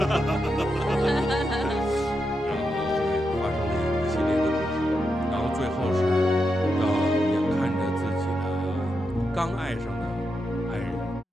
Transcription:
Already playing: grand piano C#2, double bass section C#2, harp C#3 G#3 C#5, cello section G#4
0.03 grand piano G#2, viola section G#3 D#4, violin section G#4 G#5, clarinet G#4, french horn section G#4, harp G#4, flute section F5
0.32 harp G#5
0.44 violin section A#4 A#5, french horn section A#4, clarinet A#4, flute section F#5
0.65 french horn section C5, violin section C5 C6, clarinet C5, flute section G#5
0.86 grand piano G#3 G#4 C#5, viola section G#3 C#4, harp C#4, cello section F4, french horn section A#4, violin section A#4 A#5, clarinet A#4, flute section F#5
1.29 viola section C#4, cello section F#4
1.42 harp C#5
1.68 harp F4, french horn section G#4, clarinet G#4, violin section G#4 G#5, cello section G#4, flute section F5
2.11 cello section F4
2.25 harp F4
2.50 double bass section D#2, grand piano D#2, harp D#3, viola section G3 A#3, violin section G4 G5, clarinet G4, french horn section G4, cello section G4, flute section D#5
2.79 harp D#4
2.93 cello section A#4
3.06 harp A#4
3.32 grand piano A#2, viola section D#3 A#3, french horn section F4, clarinet F4, violin section F4 F5, cello section G#4, flute section C#5, harp D#5
3.60 harp A#5
3.73 viola section G#3, cello section G4
3.87 harp D#5
4.14 viola section G3 C4, harp A#3, grand piano A#3 D#4 A#4, clarinet D#4, french horn section D#4, violin section D#4 D#5, flute section A#4
4.41 harp D#4
4.57 viola section A#3
4.95 viola section G#3 C4, clarinet A#3, violin section A#3 A#4, french horn section A#3, cello section F4, flute section G4, harp D#5
5.24 harp A#5
5.38 viola section G3, cello section G4
5.53 harp D#5
5.80 double bass section F#2, harp F#2, grand piano F#2, viola section A#3, violin section F#4 F#5, clarinet F#4, cello section F#4, french horn section F#4, flute section C#5
6.09 harp A#3
6.23 cello section A#4
6.36 harp A#4
6.63 grand piano C#3, viola section C#4, clarinet D#4, violin section D#4 D#5, french horn section D#4, cello section F#4, flute section C5
7.05 viola section C4, cello section G#4
7.18 harp A#4
7.44 harp C#3, viola section G#3 A#3, grand piano A#3 A#4, clarinet C#4, violin section C#4 C#5, french horn section C#4, cello section A#4, flute section A#4
7.74 harp A#3
7.87 viola section F#3
8.02 harp A#4
8.29 viola section F#3 A#3, cello section F#4
8.71 viola section G#3, clarinet C4, violin section C4 C5, french horn section C4, flute section G#4
8.87 harp A#4
9.15 double bass section A#1, grand piano A#2, harp A#2, clarinet A#3, viola section A#3 C#4, french horn section A#3, violin section A#3 A#4, cello section C#4, flute section F4
9.74 harp A#4
10.03 grand piano F3, harp C#4
10.32 harp C#5
10.61 harp A#4
10.91 harp F3, grand piano A#3 C#4 A#4
11.20 harp A#3

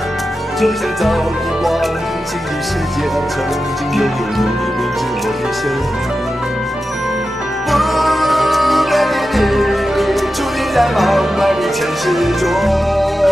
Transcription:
0.00 bouzouki A#2 D3 D4 G4, accordion G4, five-string banjo G4, bagpipes G4
0.33 bouzouki A#2 D3 D4 G4, accordion A#4, five-string banjo A#4, bagpipes A#4
0.48 bouzouki D3 D4 G4, accordion A4, five-string banjo A4, bagpipes A4 C5
0.52 bouzouki A#2
0.66 five-string banjo A4
0.81 five-string banjo G4, bagpipes G4 C5, accordion G4, bouzouki G4
0.86 bouzouki D3 D4
1.00 bouzouki C3 E3 A3 G4, five-string banjo A4, bagpipes A4, accordion A4
1.13 five-string banjo A#4, accordion A#4, bagpipes A#4 C5
1.33 bouzouki C3 E3 A3 G4, five-string banjo C5, bagpipes C5, accordion C5
1.50 bouzouki C3 E3 A3 G4, accordion D5, bagpipes D5, five-string banjo D5
1.64 accordion D5, five-string banjo D5, bagpipes D5 E5
1.79 five-string banjo E5, bagpipes E5 G5
1.83 bouzouki E3 A3 G4, accordion E5
1.95 bagpipes G5
1.99 bouzouki A2 F3 D4 E4, five-string banjo A4, bagpipes A4, accordion A4
2.16 accordion A#4
2.29 bouzouki A2, five-string banjo A4, bagpipes A4 C5, accordion A4
2.33 bouzouki F3 D4 E4
2.45 bouzouki E4, five-string banjo G4, accordion G4, bagpipes G4 C5
2.49 bouzouki A2 F3 D4
2.81 bouzouki F3 D4 E4, accordion F4, five-string banjo F4, bagpipes F4
2.98 bouzouki A#2 D3 D4 F4, five-string banjo A#4, accordion A#4, bagpipes A#4
3.15 accordion A4
3.30 bouzouki A#2 D3 D4 F4, accordion G4, five-string banjo G4, bagpipes G4 C5
3.48 bouzouki A#2 D3 D4 F4, five-string banjo F4, accordion F4, bagpipes F4
3.64 five-string banjo G4
3.77 accordion F4, bagpipes G4
3.81 bouzouki D3 D4 F4, bagpipes F4, five-string banjo F4
3.96 bouzouki C3 F3 A3 F4, accordion G4, five-string banjo G4, bagpipes G4
4.09 five-string banjo F4, accordion F4, bagpipes A4
4.13 bagpipes F4
4.26 bouzouki C3, accordion A4, five-string banjo A4, bagpipes C5
4.30 bouzouki F3 A3 F4, bagpipes A4
4.45 bouzouki C3 F3 A3 F4, accordion C5, five-string banjo C5, bagpipes C5
4.79 bouzouki F3 A3 F4
4.94 bouzouki A#2 D3 D4 G4, five-string banjo A#4, bagpipes A#4, accordion A#4
5.25 bouzouki A#2, five-string banjo A4, accordion A4, bagpipes C5
5.29 bouzouki D3 D4 G4, bagpipes A4
5.43 bouzouki A#2 D3 D4 G4, accordion G4, five-string banjo G4, bagpipes G4
5.75 bouzouki D4 G4, accordion A#4, five-string banjo A#4, bagpipes A#4
5.79 bouzouki D3
5.92 bouzouki G2 E3 C4 G4, accordion C5, bagpipes C5, five-string banjo C5
6.05 accordion D5 E5, bagpipes E5
6.10 bagpipes D5, five-string banjo D5
6.24 bouzouki G2 E3 C4, accordion E5, bagpipes E5, five-string banjo E5
6.28 bouzouki G4
6.42 bouzouki G2 E3 C4 G4, accordion C5, five-string banjo C5, bagpipes C5
6.74 bouzouki C4 G4, bagpipes D5, accordion D5, five-string banjo D5
6.79 bouzouki E3
6.90 bouzouki C3 F3 A3 F4, accordion C5, bagpipes C5, five-string banjo C5
7.24 bouzouki C3 F3 A3 F4, accordion A4, bagpipes A4, five-string banjo A4
7.39 bouzouki C3 F3 A3 F4, accordion G4, bagpipes G4, five-string banjo G4
7.73 bouzouki F3 A3 F4, accordion A4, bagpipes A4, five-string banjo A4
7.89 bouzouki A#2 D3 D4 G4, accordion A#4, bagpipes A#4, five-string banjo A#4
8.06 accordion C5, bagpipes C5, five-string banjo C5
8.23 bouzouki A#2 D3 D4 G4, five-string banjo D5, accordion D5, bagpipes D5
8.34 bagpipes E5
8.39 bouzouki A#2 D3 D4 G4, bagpipes D5, accordion D5, five-string banjo D5
8.73 bouzouki D3 D4 G4
8.89 bouzouki G2 E3 C4 G4, accordion C5, bagpipes C5, five-string banjo C5
9.19 bouzouki G2, bagpipes A4 D5, five-string banjo A4, accordion A4
9.23 bouzouki E3 C4 G4
9.37 bouzouki G2 E3 C4 G4, five-string banjo G4, accordion G4, bagpipes G4
9.50 accordion C5, bagpipes D5
9.55 five-string banjo C5, bagpipes C5
9.68 bouzouki C4 G4, accordion E5, five-string banjo E5, bagpipes G5
9.72 bouzouki E3, bagpipes E5
9.86 bouzouki A2 F3 D4 E4, accordion D5, five-string banjo D5, bagpipes D5
10.20 bouzouki A2 F3 D4 E4
10.37 bouzouki A2 F3 D4 E4
10.70 bouzouki F3 D4 E4
10.85 bouzouki A2 D3 A3 F4, accordion A4, five-string banjo A4, bagpipes A4
11.02 bouzouki A2 D3 A3 F4, accordion C5, five-string banjo C5, bagpipes C5
11.17 bouzouki A2 D3 A3, five-string banjo D5, bagpipes D5
11.22 bouzouki F4
11.27 bouzouki D3 A3 F4
11.33 five-string banjo D5, accordion D5, bagpipes D5 E5
11.37 bouzouki A2 D3 A3 F4
11.53 bouzouki A2 D3 A3 F4
11.67 bouzouki A2 D3 A3 F4, accordion F5, five-string banjo F5, bagpipes F5
11.76 bouzouki D3 A3 F4
11.84 bouzouki G2 E3 C4 E4, five-string banjo D5, accordion D5, bagpipes D5
12.01 bouzouki G2 E3 C4 E4, five-string banjo C5, bagpipes C5, accordion C5
12.13 five-string banjo D5, bagpipes E5
12.17 bouzouki G2 E3 C4 E4, bagpipes D5, accordion D5
12.26 bouzouki E3 C4 E4
12.34 bouzouki G2 E3 C4 E4, five-string banjo C5, bagpipes C5, accordion C5
12.50 bouzouki G2 E3 C4 E4

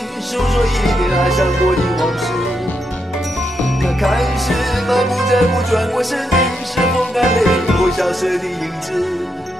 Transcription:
0.39 upright bass F1, cuban tres C4, trumpet G4, high bongo, high conga, long guiro
0.62 high conga
0.85 cuban tres F4, trumpet A4, high bongo, high conga, short guiro, claves
1.08 upright bass C2, trumpet C5, high conga, short guiro
1.31 cuban tres A4, high bongo, high conga, long guiro
1.54 cuban tres C5, trumpet C5, high conga, claves
1.76 upright bass A#1, trumpet A4, high bongo, low bongo, high conga, short guiro
1.99 cuban tres A#4, trumpet A#4, short guiro
2.22 cuban tres F4, high bongo, high conga, long guiro, claves
2.45 cuban tres D4, high bongo, high conga
2.68 high bongo, high conga, short guiro
2.91 upright bass F2, cuban tres A#4, high conga, short guiro
3.13 cuban tres D4, high bongo, high conga, long guiro, claves
3.36 upright bass D2, cuban tres F4, high bongo, high conga
3.59 upright bass C2, high bongo, low bongo, high conga, short guiro
3.82 cuban tres G4, high bongo, high conga, short guiro, claves
4.04 cuban tres C4, trumpet G4, high bongo, high conga, long guiro
4.27 high conga
4.50 cuban tres E4, trumpet A4, high bongo, high conga, short guiro, claves
4.73 upright bass G2, trumpet A#4, high conga, short guiro
4.95 cuban tres G4, trumpet C5, high bongo, high conga, long guiro
5.18 cuban tres C5, trumpet C5, high conga, claves
5.41 upright bass F2, high bongo, low bongo, high conga, short guiro
5.63 cuban tres A4, trumpet F5, short guiro
6.31 upright bass F2, cuban tres C4 F4 A4, trumpet C5, low bongo, high conga, long guiro, claves
6.77 upright bass F2, cuban tres C4 F4 A4, trumpet C5, low bongo, high conga, long guiro, claves
7.22 upright bass F2, cuban tres C4 F4 A4, trumpet C5, low bongo, high conga, long guiro, claves
7.45 upright bass F2, cuban tres C4 F4 A4, trumpet C5, low bongo, high conga, long guiro, claves
7.68 upright bass F1, cuban tres F4 C5 F5, low bongo, low conga, long guiro, claves

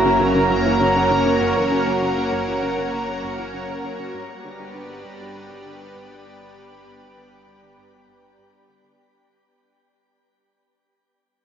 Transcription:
Already playing: analog synth bass F#1, analog synth pad F#3 A#3 C#4 E4 A#4, synth texture A#5
0.05 synth arpeggio sound C#3
0.20 synth arpeggio sound C#3
0.32 synth arpeggio sound C#3, analog synth pad F#4
0.50 synth arpeggio sound F#2
0.66 synth arpeggio sound E3
0.81 synth arpeggio sound C#3
0.96 synth arpeggio sound C#3
1.11 synth arpeggio sound C#3
1.26 synth arpeggio sound C#3
1.41 synth arpeggio sound F#2
1.57 synth arpeggio sound E3
1.72 synth arpeggio sound C#3
1.87 synth arpeggio sound C#3
2.02 synth arpeggio sound C#3
2.17 synth arpeggio sound C#3
2.32 synth arpeggio sound F#2
2.48 synth arpeggio sound E3
2.63 synth arpeggio sound C#3
2.78 synth arpeggio sound C#3
2.93 synth arpeggio sound C#3
3.08 synth arpeggio sound C#3
3.23 synth arpeggio sound F#2
3.38 synth arpeggio sound E3
3.54 synth arpeggio sound C#3
3.69 synth arpeggio sound C#3
3.84 synth arpeggio sound C#3
3.99 synth arpeggio sound C#3
4.14 analog synth bass G1, synth arpeggio sound G2, analog synth pad G3
4.26 synth arpeggio sound F#3, analog synth pad B3 G4
4.36 analog synth pad D4
4.44 synth arpeggio sound D3
4.49 analog synth pad B4
4.60 synth arpeggio sound D3
4.75 synth arpeggio sound D3
4.90 synth arpeggio sound D3
5.05 synth arpeggio sound G2
5.20 synth arpeggio sound F#3
5.35 synth arpeggio sound D3
5.51 synth arpeggio sound D3
5.66 synth arpeggio sound D3
5.81 synth arpeggio sound D3
5.96 synth arpeggio sound G2
6.11 synth arpeggio sound F#3
6.26 synth arpeggio sound D3
6.41 synth arpeggio sound D3
6.57 synth arpeggio sound D3
6.72 synth arpeggio sound D3
6.87 synth arpeggio sound G2
7.02 synth arpeggio sound F#3
7.17 synth arpeggio sound D3
7.32 synth arpeggio sound D3
7.47 synth arpeggio sound D3
7.63 synth arpeggio sound D3
7.78 synth arpeggio sound G2
7.93 synth arpeggio sound F#3
8.08 synth arpeggio sound G2
8.23 synth arpeggio sound G2
8.38 synth arpeggio sound G2
8.53 synth arpeggio sound G3
8.69 synth arpeggio sound D3
8.84 synth arpeggio sound D3

